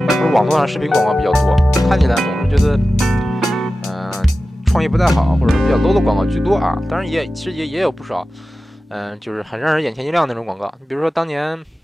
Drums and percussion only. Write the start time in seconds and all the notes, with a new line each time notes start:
0.10 cross-stick, closed hi-hat
0.50 closed hi-hat
0.94 closed hi-hat
1.35 cross-stick, closed hi-hat
1.58 kick
1.73 cross-stick, closed hi-hat
2.01 kick
2.16 closed hi-hat
2.58 kick, closed hi-hat
2.99 closed hi-hat
3.43 cross-stick, closed hi-hat
3.84 closed hi-hat
4.11 cross-stick, closed hi-hat
4.24 kick, closed hi-hat
4.67 kick, closed hi-hat
5.07 cross-stick, closed hi-hat
5.49 kick, ride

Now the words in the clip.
或者网络上视频广告比较多，看起来总是觉得。嗯，创意不太好，或者说比较 low 的广告居多啊。当然也其实也也有不少，嗯，就是很让人眼前一亮那种广告。你比如说当年